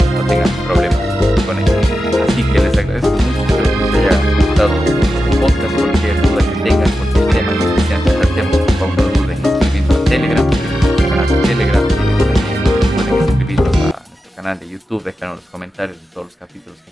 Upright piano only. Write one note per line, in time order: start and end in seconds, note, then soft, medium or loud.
0.28 0.39 F4 medium
0.28 0.39 G#4 medium
0.28 0.39 C5 medium
0.28 0.39 F5 medium
0.75 0.85 F4 medium
0.75 0.86 G#4 medium
0.75 0.86 C5 medium
0.75 0.86 F5 medium
0.92 1.63 G2 medium
1.20 1.31 E4 medium
1.20 1.31 G#4 medium
1.20 1.31 A#4 medium
1.20 1.31 C5 medium
1.66 1.76 E4 medium
1.66 1.77 G#4 medium
1.66 1.77 A#4 medium
1.66 1.77 C5 medium
2.12 2.22 E4 medium
2.12 2.22 G#4 medium
2.12 2.22 A#4 medium
2.12 2.22 C5 medium
2.57 2.67 E4 medium
2.57 2.67 G#4 medium
2.57 2.68 A#4 medium
2.57 2.68 C5 medium
3.02 3.13 D#4 medium
3.02 3.13 F4 medium
3.02 3.14 G4 medium
3.02 3.14 G#4 medium
3.49 3.59 D#4 medium
3.49 3.59 F4 medium
3.49 3.60 G4 medium
3.49 3.60 A#4 medium
3.92 4.04 D#4 medium
3.92 4.04 F4 medium
3.92 4.04 G4 medium
3.92 4.04 A#4 medium
4.38 4.49 D#4 medium
4.38 4.50 F4 medium
4.38 4.50 G4 medium
4.38 4.50 G#4 medium
4.55 5.27 D#3 medium
4.85 4.96 C#4 medium
4.85 4.96 D#4 medium
4.85 4.96 F4 medium
4.85 4.96 G#4 medium
5.30 5.41 C#4 medium
5.30 5.41 D#4 medium
5.30 5.42 F4 medium
5.30 5.42 G#4 medium
5.76 5.87 C#4 medium
5.76 5.87 D#4 medium
5.76 5.88 F4 medium
5.76 5.88 G#4 medium
6.22 6.33 C#4 medium
6.22 6.33 D#4 medium
6.22 6.34 F4 medium
6.22 6.34 G4 medium
6.69 6.79 G#3 medium
6.69 6.80 D#4 medium
6.69 6.80 F4 medium
6.69 6.80 G4 medium
7.15 7.25 G#3 medium
7.15 7.25 D#4 medium
7.15 7.26 F4 medium
7.15 7.26 A#4 medium
7.59 7.71 C4 medium
7.59 7.71 D#4 medium
7.59 7.71 F4 medium
7.59 7.71 A4 medium
8.05 8.16 C4 medium
8.05 8.16 D#4 medium
8.05 8.17 F4 medium
8.05 8.17 C5 medium
8.52 8.63 C#4 medium
8.52 8.62 D#4 medium
8.52 8.63 G#4 medium
8.52 8.63 C5 medium
8.97 9.08 C#4 medium
8.97 9.08 D#4 medium
8.97 9.08 G#4 medium
8.97 9.09 C5 medium
9.44 9.54 C#4 medium
9.44 9.54 D#4 medium
9.44 9.55 G#4 medium
9.44 9.55 D#5 medium
9.89 10.00 C#4 medium
9.89 10.00 D#4 medium
9.89 10.00 G#4 medium
9.89 10.00 A#4 medium
10.06 10.78 D#3 medium
10.36 10.46 C#4 medium
10.36 10.46 D#4 medium
10.36 10.47 F4 medium
10.36 10.47 G4 medium
10.82 10.92 C#4 medium
10.82 10.92 D#4 medium
10.82 10.93 F4 medium
10.82 10.93 A#4 medium
11.29 11.39 C#4 medium
11.29 11.39 D#4 medium
11.29 11.39 F4 medium
11.29 11.39 A#4 medium
11.73 11.84 C#4 medium
11.73 11.84 D#4 medium
11.73 11.84 F4 medium
11.73 11.85 A#4 medium
11.90 12.61 G#2 medium
12.19 12.29 A#3 medium
12.19 12.29 C4 medium
12.19 12.30 G4 medium
12.19 12.30 G#4 medium
12.65 12.75 A#3 medium
12.65 12.76 C4 medium
12.65 12.76 G4 medium
12.65 12.76 A#4 medium
13.11 13.21 A#3 medium
13.11 13.21 C4 medium
13.11 13.22 G4 medium
13.11 13.22 A#4 medium
13.57 13.68 A#3 medium
13.57 13.68 C4 medium
13.57 13.68 G4 medium
13.57 13.68 G#4 medium
13.75 13.91 D#3 medium